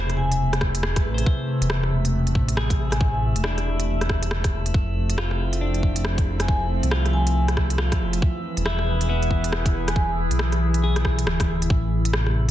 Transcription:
0.00 1.06 E1 loud
0.00 4.70 C3 medium
0.00 8.18 A3 medium
0.00 0.35 E4 medium
0.00 11.71 E4 medium
0.00 0.78 C5 medium
0.00 11.71 E5 medium
0.10 cross-stick soft
0.10 closed hi-hat soft
0.17 0.52 G#5 medium
0.32 closed hi-hat medium
0.53 cross-stick medium
0.53 closed hi-hat soft
0.61 kick medium
0.61 cross-stick medium
0.75 closed hi-hat medium
0.83 1.65 G#4 medium
0.83 cross-stick loud
0.96 kick loud
0.96 cross-stick medium
0.96 closed hi-hat soft
1.01 1.25 A1 medium
1.01 1.80 B4 medium
1.14 1.25 C5 medium
1.14 closed hi-hat medium
1.26 2.08 C5 medium
1.26 kick loud
1.61 2.34 E1 loud
1.61 closed hi-hat medium
1.70 cross-stick loud
1.83 cross-stick soft
2.05 closed hi-hat medium
2.27 closed hi-hat soft
2.35 3.34 A1 loud
2.35 kick medium
2.48 closed hi-hat medium
2.57 3.39 G#4 medium
2.57 cross-stick loud
2.70 kick loud
2.70 closed hi-hat soft
2.91 2.97 G#5 medium
2.91 cross-stick medium
2.91 closed hi-hat medium
3.01 kick loud
3.35 4.08 E1 loud
3.35 closed hi-hat medium
3.44 4.26 D4 medium
3.44 4.26 E4 medium
3.44 cross-stick loud
3.58 cross-stick soft
3.58 closed hi-hat soft
3.80 closed hi-hat medium
4.01 cross-stick medium
4.01 closed hi-hat soft
4.09 4.73 E1 medium
4.09 kick medium
4.09 cross-stick medium
4.23 closed hi-hat medium
4.31 cross-stick loud
4.44 kick loud
4.44 cross-stick medium
4.44 closed hi-hat soft
4.66 closed hi-hat medium
4.74 5.60 F1 loud
4.74 8.19 F3 medium
4.74 8.19 C4 medium
4.74 kick loud
5.10 closed hi-hat medium
5.18 6.00 F4 medium
5.18 cross-stick loud
5.31 cross-stick soft
5.53 closed hi-hat soft
5.61 6.81 F1 loud
5.61 6.43 D4 medium
5.74 closed hi-hat soft
5.83 kick medium
5.96 closed hi-hat medium
6.05 cross-stick loud
6.18 kick loud
6.18 closed hi-hat soft
6.39 6.45 G#5 medium
6.39 cross-stick medium
6.39 closed hi-hat medium
6.48 6.56 G#5 medium
6.48 kick loud
6.83 8.02 C2 loud
6.83 closed hi-hat medium
6.91 7.74 F4 medium
6.91 cross-stick loud
7.06 cross-stick soft
7.06 closed hi-hat soft
7.13 7.48 G#5 medium
7.27 closed hi-hat soft
7.48 cross-stick medium
7.48 closed hi-hat soft
7.57 kick medium
7.57 cross-stick medium
7.70 closed hi-hat medium
7.78 8.40 F4 medium
7.78 cross-stick loud
7.92 kick loud
7.92 cross-stick medium
7.92 closed hi-hat soft
8.00 8.21 F1 medium
8.13 closed hi-hat medium
8.22 11.67 E3 medium
8.22 11.66 E4 medium
8.22 11.66 G#4 medium
8.22 11.66 B4 loud
8.22 kick loud
8.57 9.30 E1 loud
8.57 closed hi-hat medium
8.66 9.08 E4 medium
8.66 cross-stick loud
8.79 cross-stick soft
9.01 closed hi-hat medium
9.09 9.91 B3 medium
9.09 9.91 E4 medium
9.23 closed hi-hat soft
9.31 10.29 E1 loud
9.31 kick medium
9.44 closed hi-hat medium
9.53 cross-stick loud
9.66 kick loud
9.66 closed hi-hat soft
9.88 9.93 G#5 medium
9.88 cross-stick medium
9.88 closed hi-hat medium
9.96 10.04 G#5 medium
9.96 kick loud
10.30 11.25 B1 loud
10.30 closed hi-hat medium
10.39 cross-stick loud
10.52 cross-stick soft
10.52 closed hi-hat soft
10.74 closed hi-hat medium
10.84 11.65 G#4 medium
10.96 cross-stick medium
10.96 closed hi-hat soft
11.05 kick medium
11.05 cross-stick medium
11.19 closed hi-hat medium
11.26 11.69 D1 loud
11.26 cross-stick loud
11.40 kick loud
11.40 cross-stick medium
11.40 closed hi-hat soft
11.62 closed hi-hat medium
11.69 12.51 A1 loud
11.69 12.51 C3 medium
11.69 12.51 A3 medium
11.69 12.51 B3 medium
11.69 12.51 B5 medium
11.69 kick loud
12.05 closed hi-hat medium
12.13 cross-stick loud
12.27 cross-stick soft

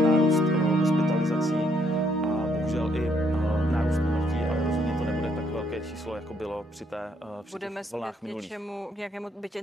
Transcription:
0.00 9.11 D#3 medium
0.00 9.01 F#3 medium
0.00 1.75 A#3 medium
0.00 9.03 D#4 medium
0.00 9.10 D#4 medium
0.00 4.15 A#4 medium
0.00 9.02 D#5 medium
1.78 9.03 D#2 medium
2.11 9.03 B3 medium
3.14 9.04 G#4 medium

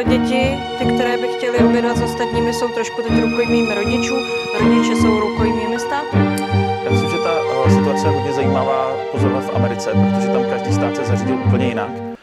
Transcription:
0.04 0.13 D#2 medium
0.04 0.40 A#3 medium
0.04 0.40 D#4 soft
0.04 3.05 F#4 medium
0.04 3.05 A#4 medium
0.04 1.53 F#5 medium
0.42 0.51 D#2 soft
0.42 0.50 A#3 soft
0.42 0.50 D#4 soft
0.80 0.90 D#2 soft
0.80 0.89 A#3 soft
0.80 3.06 F#4 soft
1.56 1.65 D#2 medium
1.56 1.92 A#3 medium
1.56 1.92 D#4 medium
1.56 3.82 F5 soft
1.56 3.06 A#5 medium
1.93 2.03 D#2 soft
1.93 2.01 A#3 soft
1.93 2.01 D#4 soft
2.32 2.41 D#2 soft
2.32 2.40 A#3 soft
3.08 3.17 D#2 medium
3.08 3.44 A#3 medium
3.08 3.44 D#4 medium
3.08 6.09 F#4 medium
3.08 6.09 A#4 medium
3.08 4.57 D#6 medium
3.46 3.54 D#2 soft
3.46 3.54 A#3 soft
3.46 3.54 D#4 soft
3.84 3.94 D#2 soft
3.84 3.92 A#3 medium
4.59 4.69 D#2 medium
4.59 4.96 A#3 medium
4.59 4.96 D#4 medium
4.59 5.36 C6 medium
4.99 5.08 D#2 soft
4.99 5.07 A#3 soft
4.99 5.07 D#4 soft
5.37 5.45 D#2 soft
5.37 5.46 A#3 medium
5.37 6.13 A#5 medium
5.76 7.99 F#6 medium
6.12 6.22 G2 medium
6.12 6.48 G3 medium
6.12 6.48 D4 medium
6.12 9.13 G4 medium
6.12 9.13 A#4 medium
6.12 6.89 G5 medium
6.51 6.59 G2 soft
6.51 6.59 G3 soft
6.51 6.59 D4 soft
6.87 6.97 G2 soft
6.87 6.97 G3 soft
6.87 6.97 A#3 medium
6.87 7.44 D6 medium
7.46 7.64 C6 medium
7.65 7.73 G2 medium
7.65 8.00 G3 medium
7.65 8.00 D4 medium
7.65 8.41 A#5 medium
8.02 8.11 G2 soft
8.02 8.11 G3 soft
8.02 8.10 D4 soft
8.40 8.50 G2 soft
8.40 8.49 G3 soft
8.40 8.49 A#3 soft
8.40 10.65 D5 soft
8.40 8.98 F5 medium
8.98 9.17 E5 soft
9.16 9.25 G2 soft
9.16 9.52 G3 soft
9.16 9.52 D4 soft
9.16 11.97 G4 soft
9.16 11.97 A#4 soft
9.16 11.78 D5 medium
9.54 9.63 G2 soft
9.54 9.62 G3 soft
9.54 9.62 D4 soft
9.92 10.00 G2 soft
9.92 10.64 G3 soft
10.32 12.15 A#4 soft
10.68 10.76 G2 soft
10.68 11.24 D4 medium
11.07 11.15 G2 soft
11.25 11.44 C4 soft
11.43 11.53 G2 soft
11.43 12.15 A#3 soft

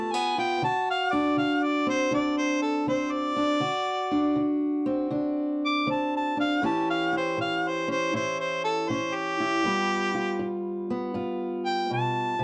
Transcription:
0.00 0.58 G2 medium
0.00 0.14 A3 medium
0.00 0.37 F4 medium
0.00 0.60 G4 medium
0.00 0.14 A5 medium
0.13 0.63 B3 medium
0.13 0.37 G#5 medium
0.38 0.60 F4 medium
0.38 0.63 G5 medium
0.62 1.32 D3 medium
0.62 3.59 F#4 medium
0.62 0.88 A5 loud
0.91 1.14 F5 loud
1.13 2.11 D4 medium
1.13 1.37 D5 medium
1.37 2.07 D3 medium
1.37 1.65 F5 medium
1.64 1.88 D5 medium
1.87 2.87 C4 medium
1.87 2.13 C5 loud
2.11 2.82 D3 medium
2.11 3.35 D4 medium
2.11 2.37 D5 medium
2.38 2.61 C5 medium
2.62 2.87 A4 medium
2.87 3.57 D3 medium
2.87 3.60 C4 medium
2.87 3.14 C5 medium
3.12 4.58 D5 loud
3.36 3.59 D4 medium
3.60 4.31 D3 medium
3.60 6.62 F#4 medium
4.11 5.10 D4 medium
4.36 5.07 D3 medium
4.86 5.86 C4 medium
5.10 5.82 D3 medium
5.10 6.36 D4 medium
5.66 5.88 D6 loud
5.87 6.57 D3 medium
5.87 6.59 C4 medium
5.87 6.13 A5 medium
6.16 6.39 A5 medium
6.37 6.59 D4 medium
6.37 6.63 F5 loud
6.62 7.32 A2 medium
6.62 9.64 E3 medium
6.62 7.87 C#4 medium
6.62 7.12 E4 medium
6.62 9.61 G4 medium
6.62 6.88 A5 medium
6.90 7.13 F5 medium
7.13 8.12 E4 medium
7.17 7.39 C5 medium
7.37 8.08 A2 medium
7.41 7.69 F5 medium
7.68 7.90 C5 medium
7.88 8.88 C#4 medium
7.88 8.14 C5 loud
8.13 8.83 A2 medium
8.13 9.39 E4 medium
8.13 8.39 C5 medium
8.40 8.63 C5 medium
8.64 8.91 A4 medium
8.89 9.59 A2 medium
8.89 9.62 C#4 medium
8.89 9.17 C5 medium
9.15 10.61 G4 loud
9.40 9.62 E4 medium
9.64 10.34 G2 medium
9.64 12.43 G3 medium
9.64 10.89 B3 medium
9.64 10.13 F4 medium
10.15 11.14 F4 medium
10.39 11.09 G2 medium
10.90 12.43 B3 medium
11.14 11.85 G2 medium
11.14 12.43 F4 medium
11.66 11.90 G5 loud
11.90 12.39 B2 medium
11.90 12.43 A5 medium
12.39 12.43 C3 medium

